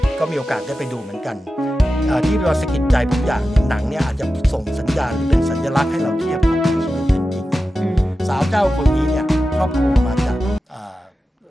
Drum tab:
CC |x-------|x-------|--------|--------|
HH |--------|-xxxxxxo|xxxxxxxo|xxxxxxxo|
CP |--------|--x---x-|--x---x-|--x---x-|
SD |--------|--o---o-|--o---o-|--o---o-|
BD |o-------|o----o--|o---o---|o----o--|

CC |--------|--------|
HH |xxxxxxxo|xxxxxxxo|
CP |--x---x-|--x---x-|
SD |--o---o-|--o---o-|
BD |o---o---|o----o--|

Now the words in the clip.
ก็มีโอกาสได้ไปดูเหมือนกันอ่าที่เราสะกิดใจผมอย่างหนึ่งหนังเนี่ยอาจจะส่งสัญญาณหรือเป็นสัญลักษณ์ให้เราเทียบกับในชีวิตเป็นจริงอย่างหนึ่งอืมสาวเจ้าคนนี้เนี่ยครอบครัวมาจากอ่า